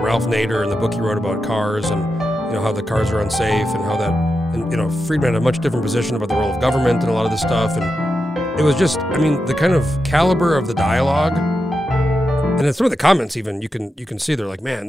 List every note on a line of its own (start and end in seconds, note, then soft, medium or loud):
0.00 0.50 A4 medium
0.00 0.50 B4 medium
0.14 0.54 A3 soft
0.14 0.55 B3 soft
0.14 0.55 D4 medium
0.54 1.63 G#4 medium
0.54 1.06 D5 medium
0.71 1.19 A#1 medium
1.26 1.66 G#3 medium
1.26 1.66 A#3 medium
1.26 1.66 C4 soft
1.26 1.67 D4 medium
1.82 2.31 A1 medium
1.82 2.92 G4 medium
1.82 1.92 C5 medium
2.20 2.72 D5 loud
2.38 2.78 G3 medium
2.38 2.78 A3 soft
2.38 2.78 C4 medium
2.93 3.42 E1 medium
2.93 4.03 C5 medium
2.93 3.30 E5 medium
3.33 3.51 G5 medium
3.49 3.89 G3 medium
3.49 3.90 A3 medium
3.49 3.90 C4 medium
3.49 3.90 A5 medium
3.90 5.15 D5 medium
3.90 6.09 G5 medium
4.05 4.54 E2 medium
4.05 4.54 E3 medium
4.60 5.01 E3 medium
4.60 5.01 G3 soft
4.60 5.02 D4 medium
5.16 5.66 A1 medium
5.72 6.13 G3 medium
5.72 6.13 A3 soft
5.72 6.13 A#3 medium
5.72 6.13 C#4 medium
6.30 6.79 D2 medium
6.30 7.39 C5 medium
6.30 6.65 G5 loud
6.69 7.20 F5 loud
6.85 7.25 F3 soft
6.85 7.26 C4 soft
6.85 7.26 D4 soft
6.85 7.26 E4 medium
7.25 7.41 G5 medium
7.41 7.90 A1 medium
7.41 8.34 C5 medium
7.41 7.81 F5 medium
7.81 8.32 E5 loud
7.97 8.37 F3 medium
7.97 8.37 C4 medium
7.97 8.38 D4 soft
7.97 8.36 E4 medium
8.36 9.08 E4 medium
8.36 8.88 C5 loud
8.54 9.02 F#2 medium
8.54 9.02 A#3 medium
8.94 9.09 A#4 medium
9.09 9.49 F#3 medium
9.09 9.49 G#3 soft
9.09 9.49 A#3 soft
9.09 9.49 E4 medium
9.09 9.46 C5 medium
9.50 10.01 C#5 medium
9.65 10.14 C#2 medium
10.21 10.61 F#3 medium
10.21 10.61 G#3 medium
10.21 10.61 A#3 medium
10.21 10.61 E4 medium
10.76 11.25 F2 medium
10.76 11.04 E5 medium
10.76 10.83 G5 loud
11.06 11.15 E5 medium
11.16 11.73 F5 loud
11.31 11.72 F3 medium
11.31 11.72 G3 soft
11.31 11.72 A3 soft
11.31 11.72 E4 medium
11.72 11.89 G5 medium
11.88 12.36 C2 medium
11.88 12.62 A4 medium
11.88 12.25 E5 medium
12.28 12.62 D5 medium
12.43 12.62 F3 medium
12.43 12.62 G3 medium
12.43 12.62 A3 soft
12.43 12.62 E4 medium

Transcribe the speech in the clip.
Ralph Nader and the book he wrote about cars, and you know how the cars are unsafe, and how that, and you know Friedman had a much different position about the role of government and a lot of this stuff, and it was just, I mean, the kind of caliber of the dialogue, and in some of the comments, even you can you can see they're like, man,